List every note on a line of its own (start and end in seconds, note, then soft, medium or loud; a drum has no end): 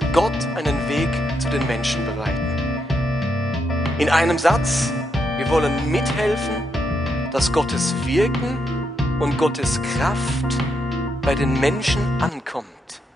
0.01 0.35 C2 medium
0.01 0.52 C3 medium
0.01 0.53 A#3 medium
0.01 0.21 D4 medium
0.01 0.53 D5 medium
0.01 0.53 E5 medium
0.01 kick loud
0.01 closed hi-hat medium
0.33 0.46 C3 medium
0.33 0.53 C4 medium
0.33 closed hi-hat medium
0.65 0.78 A#1 medium
0.65 1.29 C3 medium
0.65 1.29 A#3 medium
0.65 1.29 D5 medium
0.65 1.30 E5 medium
0.65 kick medium
0.65 closed hi-hat medium
0.97 1.23 C2 medium
0.97 kick medium
0.97 snare soft
0.97 closed hi-hat medium
1.29 2.17 C2 medium
1.29 1.69 C4 medium
1.29 closed hi-hat medium
1.44 2.09 C3 medium
1.44 2.09 A#3 medium
1.44 2.09 D5 medium
1.44 2.09 E5 medium
1.61 snare medium
1.61 closed hi-hat medium
1.94 2.13 E4 medium
1.94 snare soft
1.94 closed hi-hat medium
2.25 2.76 C3 medium
2.25 2.77 A#3 medium
2.25 2.46 D4 medium
2.25 2.77 D5 medium
2.25 2.77 E5 medium
2.25 kick medium
2.25 closed hi-hat medium
2.42 2.54 E2 medium
2.57 2.70 C2 medium
2.57 2.78 C4 medium
2.57 closed hi-hat medium
2.89 3.15 C2 medium
2.89 3.53 C3 medium
2.89 3.53 A#3 medium
2.89 3.54 D5 medium
2.89 3.54 E5 medium
2.89 kick medium
2.89 closed hi-hat medium
3.21 3.47 G2 medium
3.21 closed hi-hat soft
3.53 4.29 E2 medium
3.53 3.94 C4 medium
3.53 closed hi-hat medium
3.69 4.33 C3 medium
3.69 4.33 A#3 medium
3.69 4.34 D5 medium
3.69 4.34 E5 medium
3.86 snare loud
3.86 closed hi-hat medium
4.18 4.38 E4 medium
4.18 closed hi-hat soft
4.49 4.83 C2 medium
4.49 5.00 C3 medium
4.49 5.00 A#3 medium
4.49 4.70 D4 medium
4.49 5.01 D5 medium
4.49 5.01 E5 medium
4.49 kick medium
4.49 closed hi-hat medium
4.81 4.94 C3 medium
4.81 5.02 C4 medium
4.81 snare soft
4.81 closed hi-hat medium
5.14 5.26 A#1 medium
5.14 5.78 C3 medium
5.14 5.78 A#3 medium
5.14 5.79 D5 medium
5.14 5.79 G5 medium
5.14 kick medium
5.14 closed hi-hat medium
5.46 5.71 C2 medium
5.46 kick medium
5.46 closed hi-hat medium
5.77 6.66 C2 medium
5.77 6.17 C4 medium
5.77 closed hi-hat medium
5.92 6.57 C3 medium
5.92 6.58 A#3 medium
5.92 6.58 D5 medium
5.92 6.58 G5 medium
6.10 snare loud
6.10 closed hi-hat medium
6.42 6.62 E4 medium
6.42 closed hi-hat soft
6.73 7.25 C3 medium
6.73 7.25 A#3 medium
6.73 6.94 D4 medium
6.73 7.25 D5 medium
6.73 7.26 E5 medium
6.73 kick medium
6.73 closed hi-hat medium
6.90 7.03 E2 medium
7.06 7.19 C2 medium
7.06 7.26 C4 medium
7.06 snare soft
7.06 closed hi-hat medium
7.38 7.64 C2 medium
7.38 8.02 C3 medium
7.38 8.03 A#3 medium
7.38 8.03 F4 medium
7.38 kick medium
7.38 closed hi-hat medium
7.71 7.96 F2 medium
7.71 closed hi-hat medium
8.02 8.78 C2 medium
8.02 8.42 C4 medium
8.02 closed hi-hat medium
8.18 8.82 C3 medium
8.18 8.83 A#3 medium
8.18 8.83 F4 medium
8.35 snare medium
8.35 closed hi-hat medium
8.67 8.86 E4 medium
8.67 closed hi-hat soft
8.98 9.33 C2 medium
8.98 9.50 C3 medium
8.98 9.50 A#3 medium
8.98 9.19 D4 medium
8.98 9.50 F4 medium
8.98 kick medium
8.98 closed hi-hat medium
9.31 9.44 C3 medium
9.31 9.51 C4 medium
9.31 snare soft
9.31 closed hi-hat medium
9.62 9.75 G1 loud
9.62 10.26 C3 medium
9.62 10.27 A#3 medium
9.62 10.27 F4 medium
9.62 kick medium
9.62 closed hi-hat medium
9.95 10.20 C2 medium
9.95 kick medium
9.95 snare soft
9.95 closed hi-hat soft
10.27 11.15 C2 medium
10.27 10.67 C4 medium
10.27 snare soft
10.27 closed hi-hat medium
10.43 11.07 C3 medium
10.43 11.07 A#3 medium
10.43 11.08 F4 medium
10.60 snare medium
10.60 closed hi-hat medium
10.91 11.11 E4 medium
10.91 closed hi-hat medium
11.23 11.74 C3 medium
11.23 11.74 A#3 medium
11.23 11.43 D4 medium
11.23 11.75 F4 medium
11.23 kick medium
11.23 closed hi-hat medium
11.39 11.52 D2 medium
11.55 11.68 C2 medium
11.55 11.75 C4 medium
11.55 closed hi-hat medium
11.87 12.13 C2 medium
11.87 12.29 C3 medium
11.87 12.29 A#3 medium
11.87 12.29 F4 medium
11.87 kick medium
11.87 closed hi-hat medium
12.19 12.29 F2 medium
12.19 closed hi-hat medium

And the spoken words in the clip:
Gott einen Weg zu den Menschen bereiten. In einem Satz, wir wollen mithelfen, dass Gottes Wirken und Gottes Kraft bei den Menschen ankommt